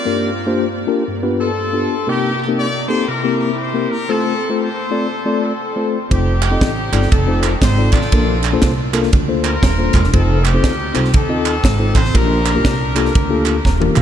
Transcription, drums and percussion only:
6.11 kick, ride bell
6.42 clap, ride bell
6.61 kick, snare, ride bell
6.93 clap, ride bell
7.02 snare
7.12 kick, ride bell
7.43 clap, ride bell
7.62 kick, snare, ride bell
7.92 kick, clap, ride bell
8.02 snare
8.12 kick, ride bell
8.43 clap, ride bell
8.62 kick, snare, ride bell
8.93 clap, ride bell
9.03 snare
9.13 kick, ride bell
9.44 clap, ride bell
9.63 kick, snare, ride bell
9.93 kick, clap, ride bell
10.04 snare
10.13 kick, ride bell
10.45 clap, ride bell
10.64 kick, snare, ride bell
10.95 clap, ride bell
11.05 snare
11.14 kick, ride bell
11.45 clap, ride bell
11.64 kick, snare, ride bell
11.95 kick, clap, ride bell
12.05 snare
12.15 kick, ride bell
12.45 clap, ride bell
12.65 kick, snare, ride bell
12.96 clap, ride bell
13.06 snare
13.15 kick, ride bell
13.45 clap, ride bell
13.65 kick, snare
13.82 high tom
13.96 clap, mid tom

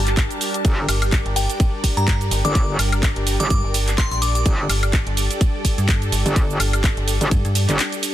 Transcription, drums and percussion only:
0.07 clap, closed hi-hat, shaker
0.17 kick, clap, closed hi-hat, shaker
0.31 closed hi-hat, shaker
0.41 open hi-hat, shaker
0.54 closed hi-hat, shaker
0.65 kick, closed hi-hat, ride, shaker
0.89 open hi-hat, ride, high woodblock, shaker
1.02 closed hi-hat, high woodblock, shaker
1.12 kick, clap, closed hi-hat, ride, shaker
1.26 closed hi-hat
1.36 open hi-hat, ride, shaker
1.50 closed hi-hat, shaker
1.60 kick, closed hi-hat, ride, shaker
1.84 kick, open hi-hat, ride, shaker
1.97 closed hi-hat, shaker
2.08 kick, clap, closed hi-hat, ride, shaker
2.21 closed hi-hat, shaker
2.31 open hi-hat, ride, shaker
2.45 closed hi-hat, shaker
2.55 kick, closed hi-hat, ride, shaker
2.79 open hi-hat, ride, high woodblock, shaker
2.92 closed hi-hat, high woodblock, shaker
3.03 kick, clap, closed hi-hat, ride, shaker
3.16 closed hi-hat
3.27 open hi-hat, ride, shaker
3.40 closed hi-hat, shaker
3.50 kick, closed hi-hat, ride, shaker
3.74 open hi-hat, ride, shaker
3.88 clap, closed hi-hat, shaker
3.98 kick, clap, closed hi-hat, ride, shaker
4.11 closed hi-hat, shaker
4.22 open hi-hat, ride, shaker
4.35 closed hi-hat, shaker
4.46 kick, closed hi-hat, ride, shaker
4.70 open hi-hat, ride, high woodblock, shaker
4.83 closed hi-hat, high woodblock, shaker
4.93 kick, clap, closed hi-hat, ride, shaker
5.07 closed hi-hat
5.17 open hi-hat, ride, shaker
5.31 closed hi-hat, shaker
5.41 kick, closed hi-hat, ride, shaker
5.65 kick, open hi-hat, ride, shaker
5.78 closed hi-hat, shaker
5.89 kick, clap, closed hi-hat, ride, shaker
6.02 closed hi-hat, shaker
6.12 open hi-hat, ride, shaker
6.26 closed hi-hat, shaker
6.36 kick, closed hi-hat, ride, shaker
6.50 shaker
6.60 open hi-hat, ride, high woodblock, shaker
6.73 closed hi-hat, high woodblock, shaker
6.84 kick, clap, closed hi-hat, ride, shaker
6.97 closed hi-hat
7.08 open hi-hat, ride, shaker
7.21 closed hi-hat, shaker
7.31 kick, closed hi-hat, ride, shaker
7.45 closed hi-hat, shaker
7.55 open hi-hat, ride, shaker
7.69 clap, closed hi-hat, shaker
7.79 clap, closed hi-hat, ride, shaker
7.92 closed hi-hat, shaker
8.03 open hi-hat, ride, shaker

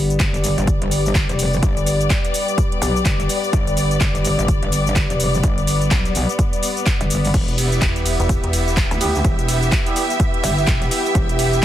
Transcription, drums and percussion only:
0.10 closed hi-hat, shaker
0.20 kick, clap, closed hi-hat, shaker
0.34 closed hi-hat, shaker
0.44 open hi-hat, shaker
0.58 closed hi-hat, shaker
0.67 kick, closed hi-hat, shaker
0.82 closed hi-hat
0.91 open hi-hat, shaker
1.06 shaker
1.15 kick, clap, closed hi-hat, shaker
1.29 closed hi-hat, shaker
1.39 open hi-hat, shaker
1.53 shaker
1.63 kick, closed hi-hat, shaker
1.77 closed hi-hat, shaker
1.86 open hi-hat, shaker
2.01 closed hi-hat, shaker
2.10 kick, clap, closed hi-hat, shaker
2.25 closed hi-hat, shaker
2.34 open hi-hat, shaker
2.48 closed hi-hat, shaker
2.58 kick, closed hi-hat, shaker
2.72 closed hi-hat
2.82 open hi-hat, shaker
2.96 shaker
3.06 kick, clap, closed hi-hat, shaker
3.20 closed hi-hat, shaker
3.29 open hi-hat, shaker
3.44 shaker
3.53 kick, closed hi-hat, shaker
3.67 closed hi-hat, shaker
3.77 open hi-hat, shaker
3.91 closed hi-hat, shaker
4.01 kick, clap, closed hi-hat, shaker
4.15 closed hi-hat, shaker
4.25 open hi-hat, shaker
4.39 closed hi-hat, shaker
4.48 kick, closed hi-hat, shaker
4.63 closed hi-hat
4.72 open hi-hat, shaker
4.87 shaker
4.96 kick, clap, closed hi-hat, shaker
5.10 closed hi-hat, shaker
5.20 open hi-hat, shaker
5.34 shaker
5.44 kick, closed hi-hat, shaker
5.58 closed hi-hat, shaker
5.67 open hi-hat, shaker
5.82 closed hi-hat, shaker
5.91 kick, clap, closed hi-hat, shaker
6.05 closed hi-hat, shaker
6.15 open hi-hat, shaker
6.29 closed hi-hat, shaker
6.39 kick, closed hi-hat, shaker
6.53 closed hi-hat, shaker
6.63 open hi-hat, shaker
6.77 closed hi-hat, shaker
6.86 kick, clap, closed hi-hat, shaker
7.01 closed hi-hat, shaker
7.10 open hi-hat, shaker
7.25 open hi-hat, shaker
7.34 kick, closed hi-hat, crash, shaker
7.48 closed hi-hat, shaker
7.58 open hi-hat, ride, shaker
7.72 closed hi-hat, shaker
7.82 kick, clap, closed hi-hat, shaker
7.96 closed hi-hat, shaker
8.06 open hi-hat, ride, shaker
8.20 closed hi-hat, shaker
8.29 kick, closed hi-hat, shaker
8.44 closed hi-hat
8.53 open hi-hat, ride, shaker
8.68 shaker
8.77 kick, clap, closed hi-hat, shaker
8.91 closed hi-hat, shaker
9.01 open hi-hat, ride, shaker
9.15 shaker
9.25 kick, closed hi-hat, shaker
9.39 closed hi-hat, shaker
9.48 open hi-hat, ride, shaker
9.63 closed hi-hat, shaker
9.72 kick, clap, closed hi-hat, shaker
9.86 closed hi-hat, shaker
9.96 open hi-hat, ride, shaker
10.10 closed hi-hat, shaker
10.20 kick, closed hi-hat, shaker
10.34 closed hi-hat
10.44 open hi-hat, ride, shaker
10.58 shaker
10.67 kick, clap, closed hi-hat, shaker
10.82 closed hi-hat, shaker
10.91 open hi-hat, ride, shaker
11.06 shaker
11.15 kick, closed hi-hat, shaker
11.29 closed hi-hat, shaker
11.39 open hi-hat, ride, shaker
11.53 closed hi-hat, shaker

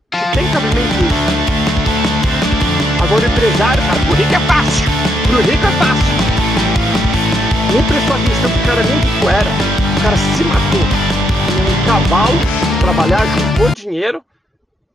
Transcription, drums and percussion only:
0.34 kick, open hi-hat
0.53 snare
0.72 kick, open hi-hat
0.91 snare
1.01 kick
1.10 kick, open hi-hat
1.28 snare
1.47 kick, open hi-hat
1.67 snare
1.77 kick
1.86 kick, open hi-hat
2.05 snare
2.23 kick, open hi-hat
2.42 snare
2.52 kick
2.60 kick, open hi-hat
2.80 snare
2.99 kick, open hi-hat
3.18 snare
3.27 kick
3.36 kick, open hi-hat
3.55 snare
3.73 kick, open hi-hat
3.93 snare
4.02 kick
4.11 kick, open hi-hat
4.30 snare
4.49 kick, open hi-hat
4.68 snare
4.78 kick
4.86 kick, open hi-hat
5.05 snare
5.25 kick, open hi-hat
5.45 snare
5.54 kick
5.63 kick, open hi-hat
5.82 snare
6.01 kick, open hi-hat
6.19 snare
6.29 kick
6.37 kick, open hi-hat
6.57 snare
6.76 kick, open hi-hat
6.95 snare
7.04 kick
7.14 kick, open hi-hat
7.32 snare
7.51 kick, open hi-hat
7.69 snare
7.79 kick
7.89 kick, open hi-hat
8.08 snare
8.26 kick, open hi-hat
8.45 snare
8.55 kick
8.65 kick, open hi-hat
8.84 snare
9.03 kick, open hi-hat
9.22 snare
9.31 kick
9.41 kick, open hi-hat
9.60 snare
9.78 kick, open hi-hat
9.97 snare
10.06 kick
10.16 kick, open hi-hat
10.35 snare
10.54 kick, open hi-hat
10.72 snare
10.82 kick
10.91 kick, open hi-hat
11.10 snare
11.29 kick, open hi-hat
11.48 snare
11.58 kick
11.67 kick, snare
11.87 snare
12.05 kick, snare
12.25 snare
12.43 kick, crash
12.63 snare
12.81 kick, open hi-hat
13.00 snare
13.09 kick
13.18 kick, open hi-hat
13.38 snare
13.56 kick, open hi-hat

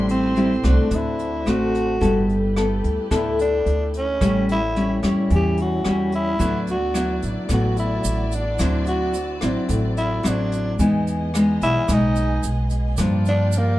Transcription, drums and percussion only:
0.09 closed hi-hat
0.37 closed hi-hat
0.64 cross-stick, closed hi-hat
0.91 kick, closed hi-hat
1.19 closed hi-hat
1.47 cross-stick, closed hi-hat
1.75 closed hi-hat
2.02 kick, closed hi-hat
2.29 closed hi-hat
2.57 cross-stick, closed hi-hat
2.84 closed hi-hat
3.11 kick, cross-stick, closed hi-hat
3.39 closed hi-hat
3.66 closed hi-hat
3.94 closed hi-hat
4.21 kick, cross-stick, closed hi-hat
4.49 closed hi-hat
4.76 closed hi-hat
5.03 cross-stick, closed hi-hat
5.30 kick, closed hi-hat
5.57 closed hi-hat
5.85 cross-stick, closed hi-hat
6.12 closed hi-hat
6.39 kick, closed hi-hat, shaker
6.67 closed hi-hat, shaker
6.94 cross-stick, closed hi-hat, shaker
7.22 closed hi-hat, shaker
7.49 kick, cross-stick, closed hi-hat, shaker
7.77 closed hi-hat, shaker
8.04 closed hi-hat, shaker
8.32 closed hi-hat, shaker
8.59 kick, cross-stick, closed hi-hat, shaker
8.86 closed hi-hat, shaker
9.14 closed hi-hat, shaker
9.41 cross-stick, closed hi-hat, shaker
9.69 kick, closed hi-hat, shaker
9.97 closed hi-hat, shaker
10.24 cross-stick, closed hi-hat, shaker
10.52 closed hi-hat, shaker
10.79 kick, closed hi-hat, shaker
11.07 closed hi-hat, shaker
11.34 cross-stick, closed hi-hat, shaker
11.62 closed hi-hat, shaker
11.88 kick, cross-stick, closed hi-hat, shaker
12.16 closed hi-hat, shaker
12.43 closed hi-hat, shaker
12.70 closed hi-hat, shaker
12.97 kick, cross-stick, closed hi-hat, shaker
13.26 closed hi-hat, shaker
13.52 closed hi-hat, shaker

